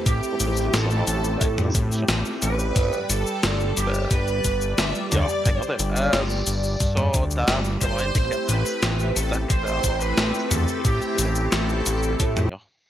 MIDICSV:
0, 0, Header, 1, 6, 480
1, 0, Start_track
1, 0, Key_signature, 0, "minor"
1, 0, Tempo, 674157
1, 44, Time_signature, 4, 2, 24, 8
1, 8896, End_track
2, 0, Start_track
2, 0, Title_t, "Lead electric guitar"
2, 0, Program_c, 0, 29
2, 49, Note_on_c, 0, 67, 93
2, 529, Note_on_c, 0, 69, 79
2, 541, Note_off_c, 0, 67, 0
2, 1218, Note_off_c, 0, 69, 0
2, 1727, Note_on_c, 0, 71, 94
2, 2203, Note_off_c, 0, 71, 0
2, 2206, Note_on_c, 0, 69, 94
2, 2686, Note_on_c, 0, 67, 91
2, 2700, Note_off_c, 0, 69, 0
2, 2925, Note_on_c, 0, 71, 99
2, 2932, Note_off_c, 0, 67, 0
2, 3406, Note_on_c, 0, 76, 114
2, 3419, Note_off_c, 0, 71, 0
2, 3471, Note_off_c, 0, 76, 0
2, 3646, Note_on_c, 0, 74, 100
2, 3987, Note_off_c, 0, 74, 0
2, 3987, Note_on_c, 0, 72, 100
2, 4097, Note_off_c, 0, 72, 0
2, 5563, Note_on_c, 0, 72, 114
2, 6039, Note_off_c, 0, 72, 0
2, 6042, Note_on_c, 0, 71, 107
2, 6519, Note_off_c, 0, 71, 0
2, 6521, Note_on_c, 0, 69, 99
2, 6587, Note_off_c, 0, 69, 0
2, 6760, Note_on_c, 0, 72, 108
2, 7118, Note_off_c, 0, 72, 0
2, 7121, Note_on_c, 0, 71, 105
2, 7477, Note_off_c, 0, 71, 0
2, 7479, Note_on_c, 0, 69, 91
2, 7720, Note_on_c, 0, 67, 96
2, 7729, Note_off_c, 0, 69, 0
2, 8173, Note_off_c, 0, 67, 0
2, 8202, Note_on_c, 0, 69, 82
2, 8895, Note_off_c, 0, 69, 0
2, 8896, End_track
3, 0, Start_track
3, 0, Title_t, "String machine"
3, 0, Program_c, 1, 50
3, 45, Note_on_c, 1, 67, 100
3, 525, Note_on_c, 1, 69, 91
3, 539, Note_off_c, 1, 67, 0
3, 1216, Note_off_c, 1, 69, 0
3, 1725, Note_on_c, 1, 71, 106
3, 2208, Note_on_c, 1, 69, 103
3, 2219, Note_off_c, 1, 71, 0
3, 2688, Note_on_c, 1, 67, 95
3, 2701, Note_off_c, 1, 69, 0
3, 2927, Note_on_c, 1, 71, 110
3, 2933, Note_off_c, 1, 67, 0
3, 3407, Note_on_c, 1, 76, 114
3, 3420, Note_off_c, 1, 71, 0
3, 3507, Note_off_c, 1, 76, 0
3, 3644, Note_on_c, 1, 74, 110
3, 3986, Note_off_c, 1, 74, 0
3, 3986, Note_on_c, 1, 72, 110
3, 4096, Note_off_c, 1, 72, 0
3, 5563, Note_on_c, 1, 72, 122
3, 6042, Note_on_c, 1, 71, 118
3, 6058, Note_off_c, 1, 72, 0
3, 6521, Note_on_c, 1, 69, 94
3, 6537, Note_off_c, 1, 71, 0
3, 6621, Note_off_c, 1, 69, 0
3, 6760, Note_on_c, 1, 72, 116
3, 7122, Note_on_c, 1, 71, 111
3, 7133, Note_off_c, 1, 72, 0
3, 7481, Note_on_c, 1, 69, 97
3, 7494, Note_off_c, 1, 71, 0
3, 7722, Note_on_c, 1, 67, 101
3, 7730, Note_off_c, 1, 69, 0
3, 8174, Note_off_c, 1, 67, 0
3, 8205, Note_on_c, 1, 69, 94
3, 8896, Note_off_c, 1, 69, 0
3, 8896, End_track
4, 0, Start_track
4, 0, Title_t, "Analog synth pad"
4, 0, Program_c, 2, 89
4, 0, Note_on_c, 2, 57, 85
4, 0, Note_on_c, 2, 60, 93
4, 0, Note_on_c, 2, 64, 76
4, 0, Note_on_c, 2, 67, 77
4, 1935, Note_off_c, 2, 60, 0
4, 1935, Note_off_c, 2, 64, 0
4, 1936, Note_off_c, 2, 57, 0
4, 1964, Note_on_c, 2, 55, 84
4, 1965, Note_on_c, 2, 74, 92
4, 5775, Note_off_c, 2, 55, 0
4, 5775, Note_off_c, 2, 67, 0
4, 5776, Note_off_c, 2, 74, 0
4, 5804, Note_on_c, 2, 64, 77
4, 5804, Note_on_c, 2, 67, 77
4, 5805, Note_on_c, 2, 57, 84
4, 5805, Note_on_c, 2, 60, 91
4, 8896, Note_off_c, 2, 57, 0
4, 8896, Note_off_c, 2, 60, 0
4, 8896, Note_off_c, 2, 64, 0
4, 8896, Note_off_c, 2, 67, 0
4, 8896, End_track
5, 0, Start_track
5, 0, Title_t, "Analog synth bass"
5, 0, Program_c, 3, 38
5, 45, Note_on_c, 3, 33, 87
5, 150, Note_off_c, 3, 33, 0
5, 286, Note_on_c, 3, 33, 97
5, 496, Note_off_c, 3, 33, 0
5, 525, Note_on_c, 3, 33, 100
5, 735, Note_off_c, 3, 33, 0
5, 765, Note_on_c, 3, 33, 95
5, 975, Note_off_c, 3, 33, 0
5, 1004, Note_on_c, 3, 45, 81
5, 1215, Note_off_c, 3, 45, 0
5, 1244, Note_on_c, 3, 45, 107
5, 1455, Note_off_c, 3, 45, 0
5, 1485, Note_on_c, 3, 33, 101
5, 1590, Note_off_c, 3, 33, 0
5, 1727, Note_on_c, 3, 33, 91
5, 1936, Note_off_c, 3, 33, 0
5, 1965, Note_on_c, 3, 31, 97
5, 2070, Note_off_c, 3, 31, 0
5, 2205, Note_on_c, 3, 31, 106
5, 2310, Note_off_c, 3, 31, 0
5, 2446, Note_on_c, 3, 31, 85
5, 2656, Note_off_c, 3, 31, 0
5, 2686, Note_on_c, 3, 31, 89
5, 2896, Note_off_c, 3, 31, 0
5, 2926, Note_on_c, 3, 31, 86
5, 3136, Note_off_c, 3, 31, 0
5, 3166, Note_on_c, 3, 31, 97
5, 3376, Note_off_c, 3, 31, 0
5, 3407, Note_on_c, 3, 31, 96
5, 3511, Note_off_c, 3, 31, 0
5, 3646, Note_on_c, 3, 38, 101
5, 3750, Note_off_c, 3, 38, 0
5, 3885, Note_on_c, 3, 31, 83
5, 3990, Note_off_c, 3, 31, 0
5, 4125, Note_on_c, 3, 31, 97
5, 4336, Note_off_c, 3, 31, 0
5, 4365, Note_on_c, 3, 31, 99
5, 4575, Note_off_c, 3, 31, 0
5, 4604, Note_on_c, 3, 31, 92
5, 4815, Note_off_c, 3, 31, 0
5, 4845, Note_on_c, 3, 43, 81
5, 5056, Note_off_c, 3, 43, 0
5, 5085, Note_on_c, 3, 38, 90
5, 5296, Note_off_c, 3, 38, 0
5, 5323, Note_on_c, 3, 31, 93
5, 5535, Note_off_c, 3, 31, 0
5, 5565, Note_on_c, 3, 31, 81
5, 5776, Note_off_c, 3, 31, 0
5, 5805, Note_on_c, 3, 33, 101
5, 5910, Note_off_c, 3, 33, 0
5, 6044, Note_on_c, 3, 33, 106
5, 6149, Note_off_c, 3, 33, 0
5, 6283, Note_on_c, 3, 33, 87
5, 6495, Note_off_c, 3, 33, 0
5, 6523, Note_on_c, 3, 33, 89
5, 6735, Note_off_c, 3, 33, 0
5, 6765, Note_on_c, 3, 33, 84
5, 6975, Note_off_c, 3, 33, 0
5, 7005, Note_on_c, 3, 33, 96
5, 7216, Note_off_c, 3, 33, 0
5, 7243, Note_on_c, 3, 33, 92
5, 7349, Note_off_c, 3, 33, 0
5, 7484, Note_on_c, 3, 40, 98
5, 7590, Note_off_c, 3, 40, 0
5, 7724, Note_on_c, 3, 33, 85
5, 7830, Note_off_c, 3, 33, 0
5, 7964, Note_on_c, 3, 33, 98
5, 8175, Note_off_c, 3, 33, 0
5, 8206, Note_on_c, 3, 33, 98
5, 8416, Note_off_c, 3, 33, 0
5, 8447, Note_on_c, 3, 33, 94
5, 8657, Note_off_c, 3, 33, 0
5, 8685, Note_on_c, 3, 45, 82
5, 8896, Note_off_c, 3, 45, 0
5, 8896, End_track
6, 0, Start_track
6, 0, Title_t, "Drums"
6, 44, Note_on_c, 9, 36, 123
6, 45, Note_on_c, 9, 42, 98
6, 45, Note_on_c, 9, 69, 39
6, 115, Note_off_c, 9, 36, 0
6, 116, Note_off_c, 9, 42, 0
6, 116, Note_off_c, 9, 69, 0
6, 165, Note_on_c, 9, 69, 20
6, 236, Note_off_c, 9, 69, 0
6, 284, Note_on_c, 9, 42, 71
6, 284, Note_on_c, 9, 69, 72
6, 356, Note_off_c, 9, 42, 0
6, 356, Note_off_c, 9, 69, 0
6, 405, Note_on_c, 9, 69, 31
6, 476, Note_off_c, 9, 69, 0
6, 525, Note_on_c, 9, 38, 124
6, 525, Note_on_c, 9, 42, 97
6, 525, Note_on_c, 9, 69, 42
6, 596, Note_off_c, 9, 38, 0
6, 596, Note_off_c, 9, 42, 0
6, 596, Note_off_c, 9, 69, 0
6, 645, Note_on_c, 9, 69, 21
6, 716, Note_off_c, 9, 69, 0
6, 764, Note_on_c, 9, 42, 72
6, 764, Note_on_c, 9, 69, 72
6, 835, Note_off_c, 9, 42, 0
6, 835, Note_off_c, 9, 69, 0
6, 885, Note_on_c, 9, 69, 30
6, 956, Note_off_c, 9, 69, 0
6, 1004, Note_on_c, 9, 36, 127
6, 1006, Note_on_c, 9, 42, 99
6, 1006, Note_on_c, 9, 69, 42
6, 1076, Note_off_c, 9, 36, 0
6, 1077, Note_off_c, 9, 42, 0
6, 1077, Note_off_c, 9, 69, 0
6, 1126, Note_on_c, 9, 45, 88
6, 1126, Note_on_c, 9, 69, 19
6, 1197, Note_off_c, 9, 45, 0
6, 1197, Note_off_c, 9, 69, 0
6, 1245, Note_on_c, 9, 36, 109
6, 1245, Note_on_c, 9, 42, 70
6, 1245, Note_on_c, 9, 69, 71
6, 1316, Note_off_c, 9, 36, 0
6, 1316, Note_off_c, 9, 42, 0
6, 1316, Note_off_c, 9, 69, 0
6, 1365, Note_on_c, 9, 69, 29
6, 1437, Note_off_c, 9, 69, 0
6, 1484, Note_on_c, 9, 38, 127
6, 1484, Note_on_c, 9, 42, 98
6, 1484, Note_on_c, 9, 69, 41
6, 1556, Note_off_c, 9, 38, 0
6, 1556, Note_off_c, 9, 42, 0
6, 1556, Note_off_c, 9, 69, 0
6, 1604, Note_on_c, 9, 69, 20
6, 1675, Note_off_c, 9, 69, 0
6, 1724, Note_on_c, 9, 42, 68
6, 1724, Note_on_c, 9, 69, 72
6, 1796, Note_off_c, 9, 42, 0
6, 1796, Note_off_c, 9, 69, 0
6, 1845, Note_on_c, 9, 69, 30
6, 1916, Note_off_c, 9, 69, 0
6, 1965, Note_on_c, 9, 36, 127
6, 1965, Note_on_c, 9, 42, 97
6, 1965, Note_on_c, 9, 69, 39
6, 2036, Note_off_c, 9, 36, 0
6, 2036, Note_off_c, 9, 42, 0
6, 2036, Note_off_c, 9, 69, 0
6, 2084, Note_on_c, 9, 69, 19
6, 2156, Note_off_c, 9, 69, 0
6, 2205, Note_on_c, 9, 42, 69
6, 2205, Note_on_c, 9, 69, 70
6, 2276, Note_off_c, 9, 42, 0
6, 2276, Note_off_c, 9, 69, 0
6, 2325, Note_on_c, 9, 69, 30
6, 2397, Note_off_c, 9, 69, 0
6, 2445, Note_on_c, 9, 38, 127
6, 2445, Note_on_c, 9, 42, 98
6, 2445, Note_on_c, 9, 69, 39
6, 2516, Note_off_c, 9, 38, 0
6, 2516, Note_off_c, 9, 42, 0
6, 2516, Note_off_c, 9, 69, 0
6, 2565, Note_on_c, 9, 69, 19
6, 2636, Note_off_c, 9, 69, 0
6, 2685, Note_on_c, 9, 42, 68
6, 2685, Note_on_c, 9, 69, 69
6, 2756, Note_off_c, 9, 42, 0
6, 2756, Note_off_c, 9, 69, 0
6, 2806, Note_on_c, 9, 69, 29
6, 2877, Note_off_c, 9, 69, 0
6, 2925, Note_on_c, 9, 36, 127
6, 2925, Note_on_c, 9, 42, 97
6, 2925, Note_on_c, 9, 69, 40
6, 2996, Note_off_c, 9, 36, 0
6, 2996, Note_off_c, 9, 42, 0
6, 2996, Note_off_c, 9, 69, 0
6, 3045, Note_on_c, 9, 69, 19
6, 3116, Note_off_c, 9, 69, 0
6, 3164, Note_on_c, 9, 42, 71
6, 3164, Note_on_c, 9, 69, 69
6, 3165, Note_on_c, 9, 36, 67
6, 3236, Note_off_c, 9, 36, 0
6, 3236, Note_off_c, 9, 42, 0
6, 3236, Note_off_c, 9, 69, 0
6, 3285, Note_on_c, 9, 69, 28
6, 3356, Note_off_c, 9, 69, 0
6, 3405, Note_on_c, 9, 38, 127
6, 3405, Note_on_c, 9, 42, 97
6, 3405, Note_on_c, 9, 69, 40
6, 3476, Note_off_c, 9, 38, 0
6, 3476, Note_off_c, 9, 42, 0
6, 3476, Note_off_c, 9, 69, 0
6, 3525, Note_on_c, 9, 69, 20
6, 3596, Note_off_c, 9, 69, 0
6, 3645, Note_on_c, 9, 42, 68
6, 3645, Note_on_c, 9, 45, 89
6, 3645, Note_on_c, 9, 69, 69
6, 3716, Note_off_c, 9, 42, 0
6, 3716, Note_off_c, 9, 45, 0
6, 3716, Note_off_c, 9, 69, 0
6, 3765, Note_on_c, 9, 69, 29
6, 3836, Note_off_c, 9, 69, 0
6, 3884, Note_on_c, 9, 42, 92
6, 3884, Note_on_c, 9, 69, 37
6, 3885, Note_on_c, 9, 36, 125
6, 3955, Note_off_c, 9, 42, 0
6, 3955, Note_off_c, 9, 69, 0
6, 3956, Note_off_c, 9, 36, 0
6, 4005, Note_on_c, 9, 69, 19
6, 4076, Note_off_c, 9, 69, 0
6, 4125, Note_on_c, 9, 42, 65
6, 4125, Note_on_c, 9, 69, 67
6, 4196, Note_off_c, 9, 42, 0
6, 4196, Note_off_c, 9, 69, 0
6, 4245, Note_on_c, 9, 69, 28
6, 4316, Note_off_c, 9, 69, 0
6, 4366, Note_on_c, 9, 38, 126
6, 4366, Note_on_c, 9, 42, 91
6, 4366, Note_on_c, 9, 69, 39
6, 4437, Note_off_c, 9, 38, 0
6, 4437, Note_off_c, 9, 42, 0
6, 4437, Note_off_c, 9, 69, 0
6, 4485, Note_on_c, 9, 69, 19
6, 4556, Note_off_c, 9, 69, 0
6, 4604, Note_on_c, 9, 42, 64
6, 4604, Note_on_c, 9, 69, 67
6, 4675, Note_off_c, 9, 42, 0
6, 4675, Note_off_c, 9, 69, 0
6, 4724, Note_on_c, 9, 69, 29
6, 4795, Note_off_c, 9, 69, 0
6, 4844, Note_on_c, 9, 42, 96
6, 4844, Note_on_c, 9, 69, 39
6, 4845, Note_on_c, 9, 36, 125
6, 4915, Note_off_c, 9, 42, 0
6, 4915, Note_off_c, 9, 69, 0
6, 4916, Note_off_c, 9, 36, 0
6, 4964, Note_on_c, 9, 45, 87
6, 4964, Note_on_c, 9, 69, 19
6, 5035, Note_off_c, 9, 45, 0
6, 5035, Note_off_c, 9, 69, 0
6, 5084, Note_on_c, 9, 42, 65
6, 5084, Note_on_c, 9, 69, 68
6, 5085, Note_on_c, 9, 36, 108
6, 5155, Note_off_c, 9, 42, 0
6, 5155, Note_off_c, 9, 69, 0
6, 5156, Note_off_c, 9, 36, 0
6, 5203, Note_on_c, 9, 69, 28
6, 5275, Note_off_c, 9, 69, 0
6, 5324, Note_on_c, 9, 38, 125
6, 5324, Note_on_c, 9, 42, 94
6, 5324, Note_on_c, 9, 69, 39
6, 5395, Note_off_c, 9, 38, 0
6, 5395, Note_off_c, 9, 42, 0
6, 5395, Note_off_c, 9, 69, 0
6, 5443, Note_on_c, 9, 69, 19
6, 5515, Note_off_c, 9, 69, 0
6, 5564, Note_on_c, 9, 36, 65
6, 5564, Note_on_c, 9, 42, 68
6, 5564, Note_on_c, 9, 69, 69
6, 5635, Note_off_c, 9, 36, 0
6, 5635, Note_off_c, 9, 42, 0
6, 5635, Note_off_c, 9, 69, 0
6, 5684, Note_on_c, 9, 69, 29
6, 5755, Note_off_c, 9, 69, 0
6, 5803, Note_on_c, 9, 42, 89
6, 5803, Note_on_c, 9, 69, 39
6, 5804, Note_on_c, 9, 36, 122
6, 5874, Note_off_c, 9, 42, 0
6, 5874, Note_off_c, 9, 69, 0
6, 5875, Note_off_c, 9, 36, 0
6, 5924, Note_on_c, 9, 69, 19
6, 5995, Note_off_c, 9, 69, 0
6, 6044, Note_on_c, 9, 42, 65
6, 6044, Note_on_c, 9, 69, 68
6, 6115, Note_off_c, 9, 42, 0
6, 6115, Note_off_c, 9, 69, 0
6, 6164, Note_on_c, 9, 69, 28
6, 6235, Note_off_c, 9, 69, 0
6, 6284, Note_on_c, 9, 38, 117
6, 6284, Note_on_c, 9, 42, 93
6, 6284, Note_on_c, 9, 69, 39
6, 6355, Note_off_c, 9, 38, 0
6, 6355, Note_off_c, 9, 42, 0
6, 6355, Note_off_c, 9, 69, 0
6, 6404, Note_on_c, 9, 69, 19
6, 6475, Note_off_c, 9, 69, 0
6, 6525, Note_on_c, 9, 42, 62
6, 6525, Note_on_c, 9, 69, 68
6, 6596, Note_off_c, 9, 42, 0
6, 6596, Note_off_c, 9, 69, 0
6, 6645, Note_on_c, 9, 69, 30
6, 6716, Note_off_c, 9, 69, 0
6, 6764, Note_on_c, 9, 36, 123
6, 6764, Note_on_c, 9, 42, 90
6, 6764, Note_on_c, 9, 69, 38
6, 6835, Note_off_c, 9, 36, 0
6, 6836, Note_off_c, 9, 42, 0
6, 6836, Note_off_c, 9, 69, 0
6, 6885, Note_on_c, 9, 69, 19
6, 6956, Note_off_c, 9, 69, 0
6, 7004, Note_on_c, 9, 36, 63
6, 7004, Note_on_c, 9, 42, 65
6, 7004, Note_on_c, 9, 69, 67
6, 7076, Note_off_c, 9, 36, 0
6, 7076, Note_off_c, 9, 42, 0
6, 7076, Note_off_c, 9, 69, 0
6, 7125, Note_on_c, 9, 69, 28
6, 7197, Note_off_c, 9, 69, 0
6, 7245, Note_on_c, 9, 38, 118
6, 7245, Note_on_c, 9, 42, 91
6, 7245, Note_on_c, 9, 69, 39
6, 7316, Note_off_c, 9, 38, 0
6, 7316, Note_off_c, 9, 42, 0
6, 7316, Note_off_c, 9, 69, 0
6, 7365, Note_on_c, 9, 69, 20
6, 7436, Note_off_c, 9, 69, 0
6, 7485, Note_on_c, 9, 42, 63
6, 7485, Note_on_c, 9, 45, 94
6, 7485, Note_on_c, 9, 69, 66
6, 7556, Note_off_c, 9, 42, 0
6, 7556, Note_off_c, 9, 45, 0
6, 7556, Note_off_c, 9, 69, 0
6, 7604, Note_on_c, 9, 69, 29
6, 7675, Note_off_c, 9, 69, 0
6, 7724, Note_on_c, 9, 36, 115
6, 7724, Note_on_c, 9, 42, 89
6, 7724, Note_on_c, 9, 69, 39
6, 7795, Note_off_c, 9, 42, 0
6, 7795, Note_off_c, 9, 69, 0
6, 7796, Note_off_c, 9, 36, 0
6, 7844, Note_on_c, 9, 69, 20
6, 7915, Note_off_c, 9, 69, 0
6, 7964, Note_on_c, 9, 42, 65
6, 7964, Note_on_c, 9, 69, 69
6, 8035, Note_off_c, 9, 42, 0
6, 8035, Note_off_c, 9, 69, 0
6, 8084, Note_on_c, 9, 69, 30
6, 8155, Note_off_c, 9, 69, 0
6, 8204, Note_on_c, 9, 38, 116
6, 8204, Note_on_c, 9, 42, 90
6, 8204, Note_on_c, 9, 69, 39
6, 8275, Note_off_c, 9, 38, 0
6, 8275, Note_off_c, 9, 42, 0
6, 8275, Note_off_c, 9, 69, 0
6, 8325, Note_on_c, 9, 69, 20
6, 8396, Note_off_c, 9, 69, 0
6, 8445, Note_on_c, 9, 42, 64
6, 8445, Note_on_c, 9, 69, 69
6, 8516, Note_off_c, 9, 42, 0
6, 8516, Note_off_c, 9, 69, 0
6, 8564, Note_on_c, 9, 69, 30
6, 8635, Note_off_c, 9, 69, 0
6, 8685, Note_on_c, 9, 36, 119
6, 8685, Note_on_c, 9, 42, 92
6, 8685, Note_on_c, 9, 69, 39
6, 8756, Note_off_c, 9, 36, 0
6, 8756, Note_off_c, 9, 42, 0
6, 8756, Note_off_c, 9, 69, 0
6, 8805, Note_on_c, 9, 45, 95
6, 8805, Note_on_c, 9, 69, 19
6, 8877, Note_off_c, 9, 45, 0
6, 8877, Note_off_c, 9, 69, 0
6, 8896, End_track
0, 0, End_of_file